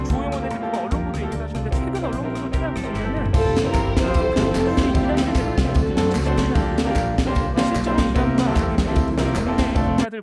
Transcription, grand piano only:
0.09 0.69 D3 medium
0.09 0.31 A#3 medium
0.09 0.31 F4 medium
0.09 0.31 G4 medium
0.09 0.32 A4 medium
0.41 0.53 A#3 medium
0.41 0.53 F4 medium
0.41 0.53 G4 medium
0.41 0.54 A#4 medium
0.61 0.81 A#3 medium
0.61 0.81 F4 medium
0.61 0.81 G4 medium
0.61 0.82 A4 medium
0.90 1.12 A#3 medium
0.90 1.12 F4 medium
0.90 1.13 G4 medium
0.90 1.13 A#4 medium
1.22 1.34 A#3 medium
1.22 1.32 F4 medium
1.22 1.32 G4 medium
1.22 1.32 A4 medium
1.32 1.54 A#4 soft
1.32 1.53 D5 medium
1.54 1.93 F4 soft
1.54 1.93 A4 medium
1.71 2.31 C3 medium
1.71 1.93 C4 medium
1.71 1.93 E4 medium
1.71 1.93 G4 medium
1.71 1.94 A#4 medium
2.02 2.15 C4 medium
2.02 2.15 E4 medium
2.02 2.15 G4 medium
2.02 2.16 C5 medium
2.23 2.42 C4 medium
2.23 2.43 E4 medium
2.23 2.43 G4 medium
2.23 2.43 A#4 medium
2.52 2.74 C4 medium
2.52 2.74 E4 medium
2.52 2.74 G4 medium
2.52 2.75 A#4 medium
2.84 2.96 C4 medium
2.84 2.96 E4 medium
2.84 2.96 G4 medium
2.84 2.97 A#4 medium
3.04 3.23 C4 medium
3.04 3.24 E4 medium
3.04 3.24 G4 medium
3.04 3.24 A4 medium
3.33 3.55 C4 medium
3.33 3.55 E4 medium
3.33 3.55 F4 medium
3.33 3.55 G4 medium
3.33 3.55 A4 medium
3.65 3.91 C4 medium
3.65 3.91 E4 medium
3.65 3.91 F4 medium
3.65 3.91 G4 medium
3.65 3.92 C5 medium
4.04 4.24 C4 medium
4.04 4.24 E4 medium
4.04 4.24 F4 medium
4.04 4.24 G4 medium
4.04 4.25 C5 medium
4.36 4.53 C4 medium
4.36 4.53 E4 medium
4.36 4.53 F4 medium
4.36 4.54 G4 medium
4.36 4.54 A4 medium
4.65 4.84 C4 medium
4.65 4.84 E4 medium
4.65 4.85 F4 medium
4.65 4.85 G4 medium
4.65 4.85 C5 medium
4.94 5.53 D3 medium
4.94 5.15 C4 medium
4.94 5.16 D4 medium
4.94 5.16 E4 medium
4.94 5.16 F4 medium
4.94 5.16 G4 medium
5.26 5.51 C4 medium
5.26 5.52 D4 medium
5.26 5.52 E4 medium
5.26 5.52 F4 medium
5.26 5.52 A4 medium
5.65 5.74 C4 medium
5.65 5.74 D4 medium
5.65 5.75 E4 medium
5.65 5.75 F4 medium
5.65 5.75 G4 medium
5.75 6.34 D3 medium
5.96 6.13 A3 medium
5.96 6.14 C4 medium
5.96 6.14 D4 medium
5.96 6.14 F#4 medium
5.96 6.14 A4 medium
6.25 6.45 A3 medium
6.25 6.45 C4 medium
6.25 6.45 D4 medium
6.25 6.45 F#4 medium
6.25 6.45 C5 loud
6.54 7.14 D3 medium
6.54 6.76 A#3 loud
6.54 6.76 D4 medium
6.54 6.76 F4 medium
6.54 6.76 G4 medium
6.54 6.77 A4 loud
6.85 7.11 A#3 medium
6.85 7.11 D4 medium
6.85 7.12 F4 medium
6.85 7.12 G4 medium
6.85 7.12 A#4 loud
7.25 7.44 A#3 medium
7.25 7.45 D4 medium
7.25 7.45 F4 medium
7.25 7.45 G4 medium
7.25 7.45 C5 loud
7.56 7.73 A#3 medium
7.56 7.74 D4 medium
7.56 7.74 F4 medium
7.56 7.74 G4 medium
7.56 7.74 C5 medium
7.85 8.05 A#3 medium
7.85 8.05 D4 medium
7.85 8.05 F4 medium
7.85 8.06 G4 medium
7.85 8.06 C5 loud
8.14 8.74 C3 medium
8.14 8.36 A#3 medium
8.14 8.36 C4 medium
8.14 8.37 E4 medium
8.14 8.37 G4 medium
8.14 8.37 A#4 loud
8.45 8.72 A#3 medium
8.45 8.72 C4 medium
8.45 8.72 E4 medium
8.45 8.72 G4 medium
8.45 8.73 A4 medium
8.85 9.05 A#3 medium
8.85 9.05 C4 medium
8.85 9.05 E4 medium
8.85 9.05 G4 medium
8.85 9.06 A4 loud
9.17 9.34 A#3 medium
9.17 9.34 C4 medium
9.17 9.35 E4 medium
9.17 9.35 G4 medium
9.17 9.35 A#4 loud
9.46 9.66 A#3 medium
9.46 9.66 C4 medium
9.46 9.66 E4 medium
9.46 9.66 G4 medium
9.46 9.66 A4 loud
9.75 9.96 A3 medium
9.75 9.96 C4 medium
9.75 9.97 D4 medium
9.75 9.97 F4 medium
9.75 9.97 A4 loud

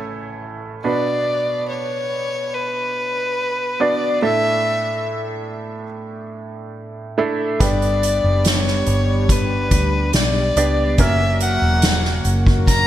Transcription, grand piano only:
0.00 0.81 A1 soft
0.00 0.81 A2 soft
0.00 0.76 A3 medium
0.00 0.76 C#4 medium
0.00 0.76 E4 medium
0.00 0.77 A4 medium
0.84 2.07 B2 soft
0.84 2.45 B3 soft
0.84 2.45 D4 soft
0.84 2.45 F#4 soft
0.84 2.45 B4 medium
3.80 4.20 B3 medium
3.80 4.21 D4 medium
3.80 4.21 F#4 medium
3.80 4.21 D5 medium
4.22 5.45 A2 soft
4.22 5.83 A3 medium
4.22 5.83 D4 medium
4.22 5.83 E4 medium
4.22 5.84 A4 medium
7.18 7.58 A3 medium
7.18 7.58 D4 medium
7.18 7.59 E4 medium
7.18 7.59 A4 medium
7.60 8.83 G3 soft
7.60 9.21 B3 medium
7.60 9.21 D4 medium
7.60 9.21 G4 medium
7.60 9.21 B4 medium
10.57 10.97 B3 medium
10.57 10.97 D4 medium
10.57 10.97 G4 medium
10.57 10.97 D5 medium
10.99 12.59 A#3 medium
10.99 12.60 C#4 medium
10.99 12.60 F#4 medium
10.99 12.60 A#4 medium

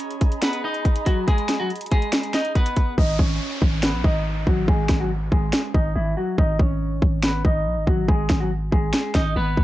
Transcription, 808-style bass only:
2.98 3.18 G#1 loud
3.19 3.40 G#1 loud
3.62 3.95 G#1 loud
3.94 4.04 A#1 loud
4.04 4.45 G#1 loud
4.47 4.67 G#1 loud
4.68 4.89 G#1 loud
4.89 5.30 G#1 loud
5.32 5.52 G#1 loud
5.74 5.95 G#1 loud
5.96 6.16 G#1 loud
6.38 6.59 G#1 loud
6.59 7.00 G#1 loud
7.02 7.43 G#1 loud
7.45 7.67 G#1 loud
7.66 7.78 A#1 loud
7.77 7.87 G#1 loud
7.87 8.08 G#1 loud
8.08 8.29 G#1 loud
8.30 8.71 G#1 loud
8.72 8.93 G#1 loud
9.15 9.35 G#1 loud
9.36 9.56 G#1 loud
9.57 9.63 G#1 loud

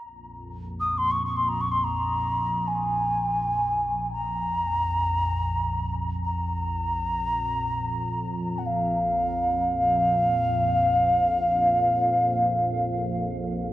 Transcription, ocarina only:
0.80 0.99 D#6 medium
0.98 1.12 C6 medium
1.11 1.23 C#6 medium
1.25 1.38 C#6 medium
1.36 1.43 C6 medium
1.43 1.50 C6 medium
1.48 1.62 A#5 medium
1.61 1.73 C#6 medium
1.71 1.85 C6 medium
1.84 2.69 A#5 medium
2.68 4.13 G#5 medium
4.14 5.96 A#5 medium
6.25 8.60 A#5 medium
8.59 8.68 F#5 soft
8.66 12.64 F5 medium

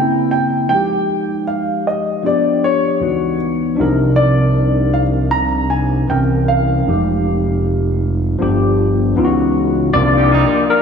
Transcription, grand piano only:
0.00 0.30 G5 medium
0.31 0.68 G5 medium
0.69 1.42 G5 medium
1.47 1.87 F5 medium
1.87 2.26 D#5 medium
2.26 2.65 D5 medium
2.64 3.36 C#5 medium
4.16 4.89 D5 medium
4.94 5.02 F5 medium
5.31 5.71 A#5 medium
5.70 6.10 G#5 medium
6.10 6.18 G5 medium
6.48 9.13 F5 medium

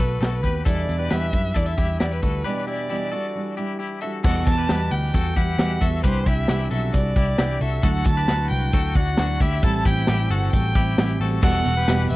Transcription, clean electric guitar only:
0.00 0.20 F#4 soft
0.00 0.20 A4 medium
0.21 0.43 F#4 medium
0.21 0.43 A4 medium
0.43 0.66 G4 medium
0.43 0.65 B4 medium
0.65 0.98 E4 medium
0.65 0.97 A4 medium
0.99 1.10 G4 medium
0.99 1.09 B4 medium
1.10 1.53 G4 medium
1.10 1.53 B4 medium
1.54 1.77 E4 medium
1.54 1.78 A4 medium
1.78 2.00 E4 medium
1.78 1.99 G4 medium
2.00 2.22 E4 medium
2.00 2.23 G4 medium
2.22 2.45 F#4 medium
2.22 2.44 A4 medium
2.44 2.66 G4 medium
2.44 2.67 B4 medium
2.67 2.89 E4 soft
2.67 2.88 G4 medium
2.89 3.11 E4 medium
2.89 3.12 G4 medium
3.12 3.55 F#4 medium
3.12 3.54 A4 medium
3.57 3.78 E4 soft
3.57 3.78 G4 medium
3.79 4.01 E4 soft
3.79 4.02 G4 medium
4.02 4.24 F#4 medium
4.02 4.23 A4 medium
4.24 4.57 F#4 medium
4.24 4.56 A4 loud
4.58 4.69 G4 medium
4.58 4.68 B4 medium
4.69 5.12 G4 medium
4.69 5.12 B4 medium
5.14 5.36 F#4 medium
5.14 5.37 A4 medium
5.36 5.58 E4 medium
5.36 5.57 G4 medium
5.58 5.80 E4 medium
5.58 5.81 G4 medium
5.81 6.04 F#4 medium
5.81 6.03 A4 medium
6.04 6.25 G4 medium
6.04 6.26 B4 medium
6.26 6.49 E4 soft
6.26 6.48 G4 medium
6.49 6.70 E4 medium
6.49 6.71 G4 medium
6.71 7.14 F#4 medium
6.71 7.13 A4 medium
7.16 7.38 E4 medium
7.16 7.37 G4 medium
7.38 7.61 E4 medium
7.38 7.61 G4 medium
7.61 7.83 F#4 medium
7.61 7.82 A4 medium
7.83 8.16 F#4 medium
7.83 8.15 A4 medium
8.17 8.29 G4 medium
8.17 8.27 B4 medium
8.28 8.71 F#4 medium
8.28 8.70 B4 medium
8.73 8.95 F#4 medium
8.73 8.96 A4 medium
8.96 9.19 D4 medium
8.96 9.18 F#4 medium
9.19 9.42 D4 medium
9.19 9.41 F#4 medium
9.42 9.63 E4 medium
9.42 9.64 G4 medium
9.64 9.85 E4 medium
9.64 9.86 A4 loud
9.86 10.07 E4 medium
9.86 10.07 G4 medium
10.08 10.30 E4 medium
10.08 10.31 G4 medium
10.31 10.73 F#4 medium
10.31 10.73 A4 medium
10.76 10.98 E4 medium
10.76 10.97 G4 medium
10.98 11.20 E4 medium
10.98 11.21 G4 medium
11.21 11.43 F#4 medium
11.21 11.42 A4 medium
11.43 11.75 F#4 medium
11.43 11.75 A4 loud
11.77 11.88 G4 medium
11.77 11.87 B4 medium
11.88 12.15 G4 medium
11.88 12.15 B4 medium

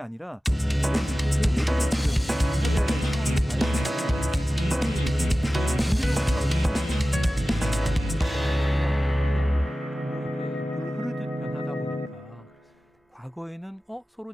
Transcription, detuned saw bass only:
0.47 1.04 C#2 loud
1.08 1.17 C#2 loud
1.19 1.88 C#2 medium
1.91 2.36 C#2 medium
2.40 2.97 C#2 loud
3.01 3.10 C#2 loud
3.13 3.81 C#2 medium
4.09 4.28 C#2 medium
4.34 4.90 C#2 loud
4.95 5.04 C#2 loud
5.06 5.75 C#2 loud
5.79 6.23 C#2 medium
6.27 6.84 C#2 loud
6.89 6.97 C#2 loud
7.00 7.24 C#2 loud
7.24 7.43 G#1 medium
7.49 7.59 G#1 medium
7.62 8.17 G#1 loud
8.21 9.62 C#2 medium

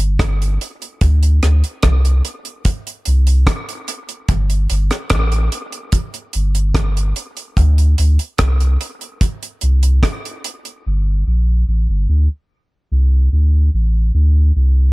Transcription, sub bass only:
0.00 0.17 G1 loud
0.20 0.58 G1 loud
1.02 1.40 D2 loud
1.43 1.63 D2 loud
1.84 2.22 C2 medium
3.07 3.45 C2 loud
4.29 4.67 G1 loud
4.71 4.90 G1 loud
5.11 5.49 A1 medium
6.35 6.73 G1 loud
6.75 7.13 G1 loud
7.57 7.95 D2 loud
7.99 8.18 D2 loud
8.40 8.77 C2 medium
9.63 10.00 C2 loud
10.87 11.24 G1 loud
11.27 11.64 A#1 medium
11.68 11.87 A1 medium
11.89 12.07 G1 medium
12.09 12.28 D2 medium
12.92 13.29 C2 medium
13.33 13.70 D2 medium
13.74 14.11 A1 medium
14.14 14.52 D2 loud
14.56 14.92 C2 medium

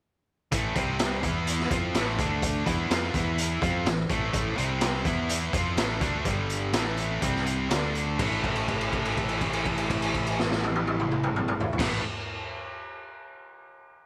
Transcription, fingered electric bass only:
0.52 0.74 A1 medium
0.76 1.20 C2 medium
1.23 1.68 E2 medium
1.71 1.93 F2 medium
1.95 2.17 A1 medium
2.19 2.63 D2 medium
2.67 2.89 E2 medium
2.90 3.13 F2 medium
3.14 3.59 E2 medium
3.62 3.84 F2 medium
3.85 4.08 A1 medium
4.09 4.32 A1 loud
4.34 4.56 A1 loud
4.58 5.02 C2 medium
5.05 5.50 E2 loud
5.53 5.76 F2 medium
5.77 6.00 A1 medium
6.01 6.24 D2 medium
6.25 6.70 G1 loud
6.73 7.19 A1 medium
7.22 7.67 C2 medium
7.71 8.16 D2 medium
8.19 11.69 A1 loud
11.79 11.99 A1 medium

